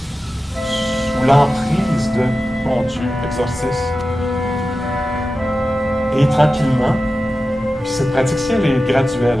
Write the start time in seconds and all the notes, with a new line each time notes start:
0.54 A2 C4 E5
1.44 F#5
1.75 C4 E5 F#5
2.65 C5
2.96 B2 B3 E5
3.00 D5
3.56 B3 B4
4.16 B3 B4
4.76 B3 D5
5.36 A2 C4 E5
6.27 F#5
6.56 C4 E5
7.47 C5
7.79 G2 D4 B4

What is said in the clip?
sous l'emprise de mon Dieu, exorcisme. Et tranquillement, puis cette pratique-ci, elle est graduelle.